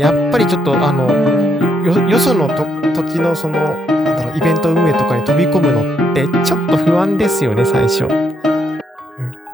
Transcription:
upright piano
0.03 D3 D4 D5
0.38 F3 F4 G#4
0.73 F3 F4 G#4
1.08 D3 D4 D5
1.25 D3 D4 D5
1.61 F3 F4 G4
1.96 F3 F4 G4
2.14 F3 F4 G4
2.48 D#3 D#4 D#5
2.83 D#3 D#4 D#5
3.18 G3 G4 A#4
3.53 G3 G4 A#4
3.88 D#3 D#4 D#5
4.05 D#3 D#4 D#5
4.41 G#3 G#4 C5
4.76 G#3 G#4 C5
4.93 G#3 G#4 C5
5.28 D3 D4 D5
5.63 D3 D4 D5
5.98 F3 F4 G4
6.33 F3 F4 G4
6.68 D#3 D#4 D#5
6.86 D#3 D#4 D#5
7.22 G3 G4 A#4
7.56 G3 G4 A#4
7.74 G3 G4 A#4
8.09 D#3 D#4 D#5
8.44 D#3 D#4 D#5

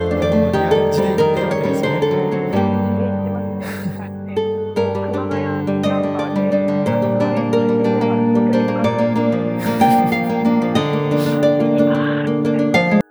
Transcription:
nylon-string guitar
Already playing: F2 F3 A3 A4 C5
0.11 D4
0.22 D5
0.32 A3
0.53 D#3 G4
0.71 G3 A4
0.97 G3 C4
1.18 D#3 A#4
1.37 C5
1.41 G3
1.51 C#5
1.63 G3 C#4
1.83 D3 C5
2.02 A4
2.11 F#3
2.32 F#3 C4
2.53 G2 G3 A#3 G4
4.36 A4
4.76 G2 A#4
4.95 G3
5.13 G3 D4
5.31 D3
5.67 G3
5.83 G3 D4 D#5
6.03 D3
6.19 D5
6.36 G3
6.52 G3 D4
6.68 D3
6.86 A#2 C5
7.02 G3
7.20 G3 D4
7.37 A#3
7.53 A#4
7.69 G3
7.84 G3 D4
8.01 A#3
8.35 G3
8.53 G3 D4 C5
8.68 A#3
8.84 A#2 D5
8.99 A#3
9.16 A#3 D4
9.32 F3
9.66 A#3
9.80 A#3 D4 G5
9.98 F3
10.12 F5
10.29 A#3
10.45 A#3 D4
10.62 F3
10.75 D3 D#5
10.93 A#3
11.11 A#3 D4
11.26 D4
11.43 D5
11.60 A#3
11.78 A#3 D4
11.95 D4
12.27 A#3
12.45 A#3 D4
12.59 D4
12.74 F3 F5
12.91 G#3

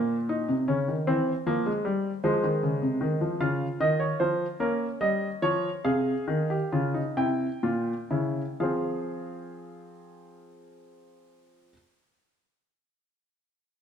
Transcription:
grand piano
Already playing: A#2 A#3 C5
0.29 D#4
0.49 C3
0.68 C#3 C#4
0.88 D#3
1.07 E3 C4
1.46 F3 A#3
1.66 G#3
1.85 G3
2.24 F3 G#3 C5
2.43 D#3
2.63 C#3
2.82 C3
3.01 D#3
3.21 F3
3.40 C#3 F4 F5
3.80 D#3 D#5
3.99 C#5
4.20 F3 C5
4.60 A#3 C#4 A#4
5.01 G3 D#5
5.42 F3 C#5
5.84 C3 G#4 F5
6.28 D#3
6.50 G4
6.72 C#3 F4
6.94 D#4
7.17 C3 E4 G5
7.63 A#2 F4
8.11 C#3 E4
8.60 F3 C4 F4 G#4 F5

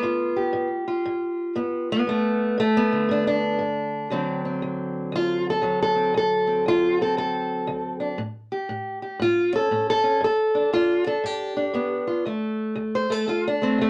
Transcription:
steel-string acoustic guitar
Already playing: B3
0.02 G2 F4
0.36 G4
0.53 G2
0.88 F4
1.05 G2
1.55 G2 B3
1.92 B3
2.07 G2 A3
2.58 G2 A3
2.77 B3
2.92 D3
3.09 G2 D4
3.27 D4
3.59 G2
4.10 D2 D3 F#3 C4
4.45 C4
4.62 D2
5.12 D2 F4
5.50 A4
5.62 D2 F#3
5.82 A4
5.95 C4
6.14 D2 A4
6.47 C4
6.66 D2 F4
7.01 C4 A4
7.17 D2 A4
7.67 D2
8.00 D4
8.18 A2
8.52 G4
8.69 A2
9.02 G4
9.20 A2 F4
9.53 C#4 A4
9.71 A2 C#4
9.90 A4
10.04 C#4
10.21 G2 A4
10.55 D4
10.73 G2 F4
11.07 D4 A4
11.24 G2 G4
11.57 D4
11.74 G2 B3
12.07 F4
12.25 D2 A3
12.75 D2
12.95 C5
13.10 A3 A4
13.28 D2 F4
13.47 D4
13.62 A3 C4
13.78 D2 A3

